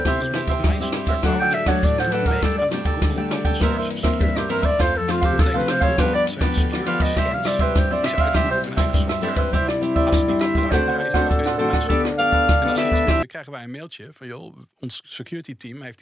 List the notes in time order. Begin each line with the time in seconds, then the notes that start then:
Already playing: C5
0.05 C3 C4 E4 G4 C5 E5, kick, cross-stick, ride
0.22 muted cavaquinho stroke
0.34 C4 E4 G4 C5 E5, cross-stick, ride
0.47 G4 C5 E5, kick, ride
0.64 G2, kick, cross-stick, ride
0.80 C4 E4 G4 C5 E5
0.93 E4 G4 C5 E5, cross-stick, ride
1.07 G4 C5 E5, kick, ride
1.23 D3 F#3 A3 D4 A4 D5 F#5, kick, cross-stick, ride
1.39 A4 D5 F#5 G5
1.52 E5, muted cavaquinho stroke, ride
1.66 F#3 A3 D4 A4 C#5 D5 F#5, kick, cross-stick, ride
1.83 A2 D5, kick, ride
1.98 A4 C5 D5 F#5, cross-stick
2.12 F#3 A3 D4 A4 B4 D5 F#5, ride
2.26 A4 A#4 D5 F#5, kick, ride
2.42 G2 G3 A3 D4 A4 D5 G5, kick, cross-stick, ride
2.58 D5, muted cavaquinho stroke
2.71 G3 A3 D4 A4 D5 G5, cross-stick, ride
2.85 A4 D5 G5, kick, ride
3.02 D3, kick, cross-stick, ride
3.16 G3 A3 D4 A4 D5 G5
3.31 D4 A4 D5 G5, cross-stick, ride
3.45 A4 D5 G5, kick, ride
3.60 G2 E3 A#3 C4 E4 A#4 C5 E5, kick, cross-stick, ride
3.77 A#4 C5 E5
3.90 muted cavaquinho stroke, ride
4.02 E3 A#3 C4 A#4 C5 E5, kick, cross-stick, ride
4.20 G2 E5, kick, ride
4.35 G4 A#4 C5 E5, cross-stick
4.49 E3 A#3 C4 E4 A#4 C5 E5, ride
4.62 A#4 C5 D5 E5, kick, ride
4.79 F2 F3 A3 C4 F4 A4 C5 F5, kick, cross-stick, ride
4.95 A4, muted cavaquinho stroke
5.08 F3 A3 C4 F4 A4 C5 F5, cross-stick, ride
5.21 G4 A4 C5 F5, kick, ride
5.38 C3 A4, kick, cross-stick, ride
5.54 F3 A3 C4 A4 B4 C5 F5
5.66 F4 A4 C5 F5, cross-stick, ride
5.81 A4 C5 C#5 F5, kick, ride
5.98 G2 F3 B3 D4 F4 G4 B4 D5, kick, cross-stick, ride
6.13 G4 B4 D5
6.26 muted cavaquinho stroke, ride
6.41 F3 B3 D4 G4 B4 D5, kick, cross-stick, ride
6.57 D3, kick, ride
6.72 G4 B4 D5, cross-stick
6.86 F3 B3 D4 F4 G4 B4 D5 F5, ride
7.00 G4 B4 D5 D#5, kick, ride
7.16 C3 G3 C4 E4 G4 C5 E5, kick, cross-stick, ride
7.32 F5, muted cavaquinho stroke
7.45 G3 C4 E4 G4 C5 D5 E5, cross-stick, ride
7.59 G4 B4 C5 E5, kick, ride
7.75 G2 C5, kick, cross-stick, ride
7.91 G3 C4 E4 G4 C5 D5 E5
8.03 E4 G4 C5 E5, cross-stick, ride
8.17 G4 C5 E5 F5, kick, ride
8.33 C3 G3 C4 E4 G4 C5 E5, kick, cross-stick, ride
8.50 G4 C5 E5
8.64 muted cavaquinho stroke, ride
8.77 G3 C4 E4 G4 C5 E5, kick, cross-stick, ride
8.93 G2, kick, ride
9.09 G4 C5 E5, cross-stick
9.22 G3 C4 E4 G4 A4 C5 E5, ride
9.36 G4 B4 C5 E5, kick, ride
9.52 C3 G3 C4 E4 G4 C5 E5, kick, closed hi-hat
9.68 D5, muted cavaquinho stroke, cross-stick
9.81 G3 C4 E4 G4 C5 E5, closed hi-hat
9.95 G4 C5 D5 E5, kick
10.12 G2, kick, cross-stick, closed hi-hat
10.28 G3 C4 E4 G4 C5 E5, closed hi-hat
10.40 E4 G4 C5 E5, cross-stick, closed hi-hat
10.55 G4 C5 E5, kick, closed hi-hat
10.70 D3 A3 C4 D4 F#4 A4 C5 F#5, kick, cross-stick, closed hi-hat
10.87 A4 C5 F#5, closed hi-hat
10.98 C5, muted cavaquinho stroke, closed hi-hat
11.14 A3 C4 F#4 A4 C5 F#5, kick, cross-stick, closed hi-hat
11.29 A2 A4, kick, closed hi-hat
11.46 A4 C5 F#5, cross-stick
11.58 A3 C4 D4 F#4 A4 C5 F#5, closed hi-hat
11.73 A4 C5 F#5, kick, cross-stick, closed hi-hat
11.88 D3 B3 D4 G4 A4 B4 D5, kick, closed hi-hat
12.05 muted cavaquinho stroke, cross-stick
12.18 B3 G4 A4 B4 D5 F5, closed hi-hat
12.32 A4 B4 D5, kick, closed hi-hat
12.49 D3, kick, cross-stick, closed hi-hat
12.64 B3 G4 A4 B4 D5
12.78 G4 A4 B4 D5 E5, cross-stick, closed hi-hat
12.92 A4 B4 D5, kick
13.07 E3 C4 D4 E4 G4 C5 E5, kick, cross-stick, closed hi-hat